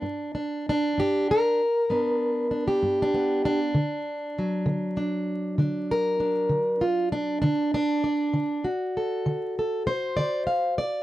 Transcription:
steel-string acoustic guitar
Already playing: D4
0.02 G2
0.35 D4
0.69 D4
0.98 G2 G4
1.31 A#4
1.90 G2 B3 D4
2.51 D4
2.68 G4
2.83 G2
3.02 D4
3.14 B3
3.45 D4
3.75 D3
4.39 F#3
4.66 D3
4.97 D4
5.58 D3 D4
5.91 A#4
6.20 D4
6.49 D3
6.81 F4
7.12 D4
7.42 D3 D4
7.74 D4
8.04 D5
8.33 D3
8.64 F#4
8.97 A4
9.26 D3
9.59 A4
9.87 C5
10.17 D3 D5
10.47 F5
10.78 D5

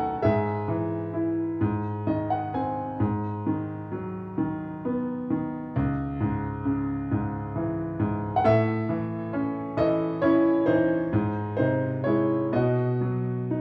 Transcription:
grand piano
Already playing: F#2 D#3 F#3 A3 F#4 G#4 A4 B4 D#5 E5 F#5 G#5
0.22 G#2 G#4 E5
0.68 E3
1.14 E4
1.61 G#2
2.07 D#3 D#5
2.31 F#5
2.54 C4 G#5
3.00 G#2
3.46 D#3
3.91 F#3
4.38 D#3
4.85 B3
5.30 D#3
5.76 C#2
6.20 G#2
6.65 C#3
7.11 G#2
7.56 E3
7.99 G#2
8.36 F#5
8.44 A2 A4 E5
8.89 E3
9.33 C#4
9.77 E3 A4 D#5
10.22 C#4 E4 C#5
10.66 E3 D#4 C5
11.13 G#2
11.57 C3 D#4 C5
12.04 G#3 E4 C#5
12.53 B2 F#4 D#5
13.01 F#3
13.51 D#4

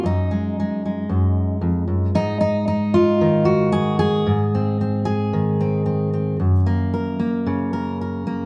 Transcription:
steel-string acoustic guitar
0.03 F#2 D#4
0.31 G#3
0.60 G#3
0.86 G#3
1.09 F#2
1.61 F2
1.88 F#2
2.15 G#2 D#4
2.41 D#4
2.68 D#4
2.94 F4
3.21 D#3
3.45 F#4
3.72 G#4
3.99 G#4
4.26 G#2
4.55 C4
4.81 C4
5.05 G#4
5.33 D#3
5.61 C4
5.86 C4
6.14 C4
6.40 F#2
6.66 A#3
6.94 A#4
7.19 A#3
7.46 C#3
7.73 A#4
8.01 A#4
8.27 A#3

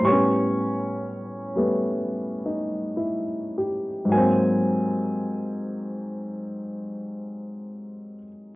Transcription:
upright piano
0.00 A2 G3
0.05 B3 C#5 C#6
0.12 C#4
1.55 G3 A3 B3
2.46 D#4
2.97 E4
3.58 G4
4.05 G#2 F#3
4.12 A#3 G#5
4.18 C4

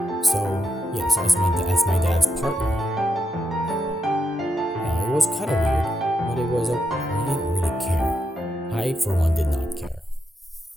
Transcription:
grand piano
0.08 F3 A3 C4 A4 A5
0.27 G4 G5
0.45 C2
0.64 A4 A5
0.81 F3 A3 C4
1.00 A#4 A#5
1.17 F2 C5 C6
1.35 A#4 A#5
1.53 F3 A3 C4 A4 A5
1.70 A#4 A#5
1.87 C2 A4 A5
2.06 C5 C6
2.25 F3 A3 C4
2.43 C#5 A5 C#6
2.60 A2
2.79 A4 A5
2.96 G3 A3 C#4 G4 G5
3.16 A4 A5
3.33 E2
3.51 A#4 A#5
3.68 G3 A3 C#4 A4 A5
4.03 D3 G4 G5
4.39 F3 A3 D4 F4 F5
4.57 A4 F5 A5
4.75 A2
5.12 F3 A3 D4
5.47 A2 E4 E5
5.65 G4 G5
5.84 E3 A3 C#4 A4 A5
6.01 G4 G5
6.19 E2
6.36 A4 A5
6.55 E3 A3 C#4
6.73 A#4 A#5
6.91 D2 C5 C6
7.09 A#4 A#5
7.27 F3 A3 D4 A4 A5
7.63 C2
7.99 G3 C4 E4 G4 G5
8.36 F2 F4 C5 F5
8.73 A3 C4 F4
9.10 C2
9.47 A3 C4 F4
9.83 F2

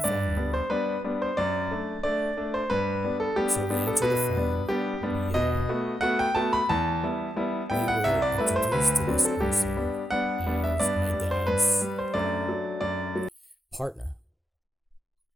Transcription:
grand piano
0.04 G2 D5
0.37 G3 B3 D4
0.54 C5
0.70 G3 B3 D4 B4
1.04 G3 B3 D4
1.22 C5
1.37 F#2 D5
1.71 A3 D4
2.03 A3 D4 D5
2.37 A3 D4
2.54 C5
2.70 G2 B4
3.04 G3 B3 D4
3.20 A4
3.36 G3 B3 D4 G4
3.70 G3 B3 D4
3.87 A4
4.02 B2 B4
4.36 G3 B3 D4
4.68 G3 B3 D4 G4
5.03 G3 B3 D4
5.34 B2 D#5
5.69 A3 B3 F#4
6.01 A3 B3 F#4 F#5
6.19 G5
6.35 A3 B3 F#4 A5
6.53 B5
6.69 E2 A5
7.03 G3 B3 E4
7.36 G3 B3 E4
7.70 G3 B3 E4 G5
7.88 F#5
8.04 C2 E5
8.22 D5
8.38 G3 A3 E4 B4
8.56 C5
8.72 D2 B4
9.08 F#3 C4 D4
9.25 A4
9.41 G2 G4
9.77 G3 B3 D4
10.10 G3 B3 D4 F#5
10.46 G3 B3 D4
10.64 E5
10.79 G2 B3 D4 D5
11.14 G3
11.31 C5
11.47 G2 B4
11.81 G3
11.99 C5
12.14 F#2 A3 D4 D5
12.49 F#3
12.81 F#2 D5
13.16 F#3

